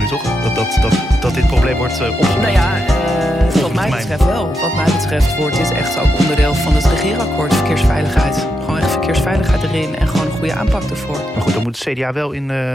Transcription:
Already playing: string section D#3 F3 G#3 F4, tine electric piano C4 F4 G4 G#4 C5 D#5 G5
0.12 violin section G#5
0.24 fingered electric bass A#1, string section C3 G#3 A#3 D4, tine electric piano C4 F4 G#4 A#4 D5, violin section G5, closed hi-hat, muted conga, low conga
0.44 closed hi-hat, muted conga
0.58 closed hi-hat
0.77 fingered electric bass F1, kick
0.90 snare, clap, closed hi-hat
1.11 kick, closed hi-hat, muted conga
1.24 fingered electric bass E2, violin section F5, open hi-hat, high conga, low conga
1.43 kick
1.55 fingered electric bass D#2, string section D#3 G3 C#4 F4, tine electric piano C#4 F4 G4 A#4 D#5, kick, closed hi-hat
1.77 muted conga
1.90 closed hi-hat
2.22 fingered electric bass G1, string section F3 G3 G#3 B3, tine electric piano B3 F4 G4 G#4 D5, snare, clap, closed hi-hat, high conga
2.42 muted conga, high conga
2.56 kick, closed hi-hat, low conga
2.76 snare
2.87 fingered electric bass C2, string section D#3 A#3 C4, tine electric piano C4 D#4 G4 A#4 D#5, kick, closed hi-hat, low conga
3.08 closed hi-hat
3.21 fingered electric bass C2, closed hi-hat
3.41 kick
3.54 muted fingered electric bass stroke, snare, clap, closed hi-hat
3.73 fingered electric bass A#1, closed hi-hat
3.88 open hi-hat, high conga, low conga
4.07 fingered electric bass F#1
4.20 fingered electric bass F1, string section D#3 F3 G#3 F4, tine electric piano C4 F4 G4 G#4 C#5, kick, closed hi-hat
4.28 tine electric piano D#5
4.41 muted conga
4.55 violin section A#5, closed hi-hat
4.73 fingered electric bass G1, violin section C6
4.87 violin section G#5, snare, clap, closed hi-hat, muted conga, high conga
5.07 muted conga, high conga
5.20 violin section F5, kick, closed hi-hat, low conga
5.40 snare
5.52 fingered electric bass A#1, string section C3 A#3 D4, tine electric piano C4 F4 G#4 A#4 C#5, closed hi-hat, low conga
5.61 tine electric piano D5
5.86 closed hi-hat
6.05 fingered electric bass F1, kick
6.17 snare, clap, closed hi-hat
6.38 kick, muted conga
6.52 fingered electric bass E2, open hi-hat, high conga, low conga
6.71 kick
6.84 fingered electric bass D#2, string section D#3 G3 C#4 F4, tine electric piano C#4 F4 G4 A#4 D#5, kick, closed hi-hat
7.05 muted conga
7.20 closed hi-hat
7.49 fingered electric bass G1, string section F3 G3 G#3 B3, tine electric piano B3 F4 G4 G#4 D5, snare, clap, closed hi-hat, muted conga, high conga
7.70 high conga
7.84 kick, closed hi-hat, low conga
8.04 snare
8.16 fingered electric bass C2, string section D#3 A#3 C5, tine electric piano C4 D#4 G4 A#4 D#5, kick, snare, low conga
8.36 fingered electric bass C3, snare, muted conga
8.50 fingered electric bass C2
8.69 fingered electric bass C#2, high tom
8.81 fingered electric bass D#2, string section C#3 G3 F4, tine electric piano C#4 F4 G4 C5 D5, clap, mid tom
8.90 tine electric piano D#5
9.03 fingered electric bass D#2
9.15 fingered electric bass A#1, floor tom, high conga, low conga
9.35 fingered electric bass A1, floor tom
9.47 fingered electric bass G#1, tine electric piano C3 D#4 F4 G#4 D#5, string section C3 F3 G#3 D#4, kick, crash
9.52 violin section G#4
9.69 violin section C5, muted conga
9.83 closed hi-hat
10.01 fingered electric bass A#1, violin section C#5, kick
10.15 snare, closed hi-hat, high conga
10.34 muted conga, high conga
10.49 violin section C#5, closed hi-hat, low conga
10.68 kick, snare
10.81 fingered electric bass C2, violin section C5, closed hi-hat, low conga
11.00 muted conga
11.13 tine electric piano C4 D#4 F4 G#4 D#5, closed hi-hat
11.34 fingered electric bass F1, violin section F5
11.47 snare, closed hi-hat, muted conga

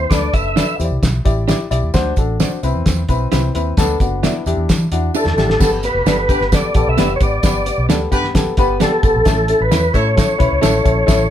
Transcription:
Already playing: tonewheel organ C5
0.10 fingered electric bass D2, upright piano D4 A4 B4, tonewheel organ D5, kick, snare, closed hi-hat, tambourine
0.33 fingered electric bass F#1, upright piano D4 A4 B4, tonewheel organ E5, kick, closed hi-hat, tambourine
0.56 clean electric guitar D4 F#4 A4 D5, upright piano D4 A4 B4, snare, closed hi-hat, tambourine
0.79 fingered electric bass E2, upright piano E4 G4 C5, closed hi-hat, tambourine
0.84 upright piano D5
0.90 fingered electric bass C2
1.03 fingered electric bass B1, kick, snare, closed hi-hat, tambourine
1.25 fingered electric bass A1, upright piano E4 G4 D5, kick, closed hi-hat, tambourine
1.47 clean electric guitar D4 G4 B4 D5, upright piano E4 G4 D5, snare, closed hi-hat, tambourine
1.71 fingered electric bass B1, upright piano E4 G4 D5, closed hi-hat, tambourine
1.83 fingered electric bass D#2
1.94 fingered electric bass D2, upright piano D4 F#4 C5, kick, snare, closed hi-hat, tambourine
2.16 fingered electric bass A1, upright piano D4 F#4 A4, kick, closed hi-hat, tambourine
2.40 clean electric guitar C4 F#4 A4 D5, upright piano D4 F#4 C5, snare, closed hi-hat, tambourine
2.63 fingered electric bass C2, upright piano C4 E4 B4, closed hi-hat, tambourine
2.75 fingered electric bass E2
2.86 fingered electric bass E2, kick, snare, closed hi-hat, tambourine
3.09 fingered electric bass B1, upright piano C4 E4 B4, kick, closed hi-hat, tambourine
3.32 fingered electric bass C2, upright piano C4 E4 B4, clean electric guitar E4 G4 B4 E5, snare, closed hi-hat, tambourine
3.54 fingered electric bass D#2, upright piano C4 E4 B4, closed hi-hat, tambourine
3.77 fingered electric bass D2, upright piano B3 D4 A4, kick, snare, closed hi-hat, tambourine
4.00 fingered electric bass F#1, upright piano B3 D4 F#4, kick, closed hi-hat, tambourine
4.23 clean electric guitar B3 F#4 A4 D5, upright piano B3 D4 E4, snare, closed hi-hat, tambourine
4.46 fingered electric bass E2, upright piano D4 E4 G4, closed hi-hat, tambourine
4.57 fingered electric bass E2
4.69 fingered electric bass E3, kick, snare, closed hi-hat, tambourine
4.92 fingered electric bass E2, upright piano D4 E4 F#4, closed hi-hat, tambourine
5.14 clean electric guitar D4 G4 B4 D5, upright piano D4 E4 A4, tonewheel organ A4, tambourine
5.25 fingered electric bass E2, snare
5.37 fingered electric bass A1, upright piano D4 E4 G4, snare, tambourine
5.48 fingered electric bass G#1, snare
5.60 fingered electric bass G1, upright piano B3 G4 A4, tonewheel organ A4, kick, snare, crash, tambourine
5.83 upright piano B3 G4 B4, tonewheel organ B4, closed hi-hat, tambourine
5.94 fingered electric bass F#1
6.06 fingered electric bass G1, clean electric guitar B3 D4 A4 D5, upright piano B3 G4 A4, snare, closed hi-hat, tambourine
6.28 upright piano B3 G4 B4, horn section D4 G4 B4, kick, closed hi-hat, tambourine
6.40 fingered electric bass G1, snare
6.52 upright piano B3 G4 A4, tonewheel organ D5, kick, snare, closed hi-hat, tambourine
6.74 fingered electric bass A1, upright piano B3 G4 A4, kick, closed hi-hat, tambourine
6.87 fingered electric bass B1, tonewheel organ E5
6.97 fingered electric bass F#1, clean electric guitar B3 D4 A4 D5, upright piano B3 G4 B4, snare, closed hi-hat, tambourine
7.16 tonewheel organ C#5
7.20 fingered electric bass G#1, upright piano B3 G4 B4, tonewheel organ D5, kick, closed hi-hat, tambourine
7.43 fingered electric bass G1, upright piano B3 G4 B4, kick, snare, closed hi-hat, tambourine
7.66 upright piano B3 G4 B4, closed hi-hat, tambourine
7.78 fingered electric bass B1
7.89 fingered electric bass D2, upright piano B3 G4 A4, clean electric guitar B3 D4 A4 D5, snare, closed hi-hat, tambourine
8.11 fingered electric bass G2, upright piano B3 G4 B4, horn section D4 G4 B4, kick, closed hi-hat, tambourine
8.24 snare
8.34 upright piano B3 G4 A4, kick, snare, closed hi-hat, tambourine
8.46 muted fingered electric bass stroke
8.57 fingered electric bass G1, upright piano B3 G4 B4, kick, closed hi-hat, tambourine
8.80 clean electric guitar B3 D4 A4 D5, upright piano B3 G4 A4, tonewheel organ A4, snare, closed hi-hat, tambourine
9.03 fingered electric bass G1, upright piano B3 G4 A4, kick, closed hi-hat, tambourine
9.15 fingered electric bass A#1
9.25 fingered electric bass A1, upright piano C#4 E4 A4, tonewheel organ A4, kick, snare, closed hi-hat, tambourine
9.48 upright piano C#4 E4 A4, closed hi-hat, tambourine
9.61 fingered electric bass A1, tonewheel organ B4
9.71 fingered electric bass E2, clean electric guitar C#4 E4 A4 C#5, upright piano C#4 E4 B4, snare, closed hi-hat, tambourine
9.93 fingered electric bass A2, upright piano C#4 E4 A4, horn section E4 A4 C#5, tonewheel organ C#5, kick, closed hi-hat, tambourine
10.16 upright piano C#4 E4 A4, kick, snare, closed hi-hat, tambourine
10.38 fingered electric bass B1, upright piano C#4 E4 B4, kick, closed hi-hat, tambourine
10.51 fingered electric bass C#2
10.61 fingered electric bass A1, upright piano C#4 E4 A4, clean electric guitar C#4 E4 A4 C#5, snare, closed hi-hat, tambourine
10.84 fingered electric bass A#1, upright piano C#4 E4 A4, kick, closed hi-hat, tambourine
11.06 fingered electric bass A1, upright piano C#4 E4 A4, kick, snare, closed hi-hat, tambourine

